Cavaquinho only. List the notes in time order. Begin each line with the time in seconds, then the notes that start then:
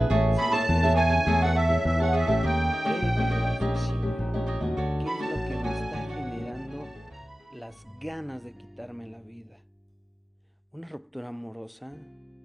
0.10 G#4 C#5 E5 A5
0.38 G#4 C#5 E5 A5
0.52 G#4 C#5 E5 A5
0.83 C#5 E5 A5
0.96 G#4 C#5 E5 A5
1.10 C#5 E5 A5
1.26 G#4 C#5 E5 A5
1.42 G#4 C#5 E5 A5
1.55 C#5 E5 A5
2.00 C#5 E5 A5
2.13 G#4 C#5 E5 A5
2.27 C#5 E5 A5
2.43 G4 C#5 D#5
2.71 G4 C#5 D#5
2.85 G4 C#5 D#5
3.16 C#5 D#5
3.30 G4 C#5 D#5
3.44 C#5 D#5
3.60 G4 C#5 D#5
3.75 G4 C#5 D#5
3.88 G4 C#5 D#5
4.34 C#5 D#5
4.46 G4 C#5 D#5
4.60 C#5 D#5
4.77 F#4 A4 C#5 D5
5.05 F#4 A4 C#5 D5
5.19 F#4 A4 C#5 D5
5.50 A4 C#5 D5
5.63 F#4 A4 C#5 D5
5.77 A4 C#5 D5
5.93 F#4 A4 C#5 D5
6.09 F#4 A4 C#5 D5
6.21 F#4 A4 C#5 D5
6.67 A4 C#5 D5
6.80 F#4 A4 C#5 D5
6.94 A4 C#5 D5
7.10 E4 B4 C#5 E5
7.39 E4 B4 C#5 E5
7.52 E4 B4 C#5 E5
7.84 B4 C#5 E5
7.97 E4 B4 C#5 E5
8.12 B4 C#5 E5
8.28 F#4 A#4 C#5 E5
8.43 F#4 A#4 C#5 E5
8.56 F#4 A#4 C#5 E5
9.01 A#4 C#5 E5
9.14 F#4 A#4 C#5 E5
9.28 A#4 C#5 E5